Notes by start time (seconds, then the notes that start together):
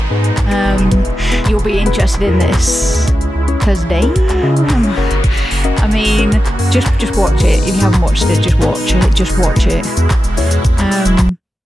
Already playing: B2 G#3 D#4, downlifter
0.10 G#2 B3 D#4 G#4 B4
0.24 closed hi-hat
0.37 G#2, kick, clap, closed hi-hat
0.51 B3 D#4 G#4 B4, closed hi-hat
0.64 G#1
0.78 F1, closed hi-hat
0.91 E1 B3 E4 G#4 B4, kick, closed hi-hat
1.05 closed hi-hat
1.19 E1
1.32 B3 E4 G#4 B4, closed hi-hat
1.45 D#1, kick, clap, closed hi-hat
1.59 closed hi-hat
1.73 E1
1.86 B3 E4 G#4 B4, closed hi-hat
2.00 kick, closed hi-hat
2.13 E1, clap, closed hi-hat
2.26 E2 B3 E4 G#4 A#4
2.40 closed hi-hat
2.54 E2, kick, clap, closed hi-hat
2.67 B3 E4 G#4 B4, closed hi-hat
2.81 F#1
2.94 D2, closed hi-hat
3.07 C#2 C#3 C#4 E4 G#4 C#5, kick, closed hi-hat, noise sweep
3.21 closed hi-hat
3.35 C#2
3.48 C#4 E4 G#4 C#5, closed hi-hat
3.61 B1, kick, clap, closed hi-hat
3.75 closed hi-hat
3.89 C#2
4.02 C#4 E4 G#4 A#4, closed hi-hat
4.16 kick, closed hi-hat
4.29 C#2, clap, closed hi-hat
4.43 C#3 C#4 E4 G#4 D#5
4.57 closed hi-hat
4.70 C#3, kick, clap, closed hi-hat
4.83 C#4 E4 G#4 C#5, closed hi-hat
4.96 F#1 A#3 C#4 F#4 A#4 C#5
5.11 G1, closed hi-hat
5.24 F#1, kick, closed hi-hat
5.37 closed hi-hat
5.51 F#1, open hi-hat
5.64 C#4 F#4 A#4 D#5, closed hi-hat
5.78 F#1, kick, clap, closed hi-hat
5.91 closed hi-hat
6.05 G#1, open hi-hat
6.18 C#4 F#4 A#4 C#5, closed hi-hat
6.32 kick, closed hi-hat
6.46 F#1, clap, closed hi-hat
6.59 F#2 C#4 F#4 A#4 C#5, open hi-hat
6.73 closed hi-hat
6.86 F#2, kick, clap, closed hi-hat
6.99 C#4 F#4 A#4 C#5, closed hi-hat
7.13 F#1, open hi-hat
7.27 A1, closed hi-hat
7.40 G#1 B2 G#3 B3 D#4 G#4 B4, kick, crash, impact, shaker
7.54 closed hi-hat, shaker
7.67 open hi-hat, shaker
7.80 G#2, closed hi-hat, shaker
7.94 kick, clap, shaker
8.07 G#1, closed hi-hat, shaker
8.21 G#2 G#3 B3 D#4 G#4 A#4, open hi-hat, shaker
8.35 closed hi-hat, shaker
8.48 G#2, kick, shaker
8.61 G#3 B3 D#4 G#4 B4, clap, closed hi-hat, shaker
8.75 open hi-hat, shaker
8.89 G#1, closed hi-hat, shaker
9.02 G#1, kick, clap, shaker
9.16 closed hi-hat, shaker
9.29 F1, open hi-hat, shaker
9.43 closed hi-hat, shaker
9.56 E1 G#3 B3 E4 G#4 B4, kick, shaker
9.70 closed hi-hat, shaker
9.83 open hi-hat, shaker
9.97 E2, closed hi-hat, shaker
10.10 kick, clap, shaker
10.24 E1, closed hi-hat, shaker
10.37 E2 G#3 B3 E4 G#4 C#5, open hi-hat, shaker
10.51 closed hi-hat, shaker
10.65 E2, kick, shaker
10.78 clap, closed hi-hat, shaker
10.92 open hi-hat, shaker
11.05 E1, closed hi-hat, shaker
11.19 E1, kick, clap, shaker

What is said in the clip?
um, you'll be interested in this. Cause damn, I mean, just just watch it. If you haven't watched it, just watch it. Just watch it. Um,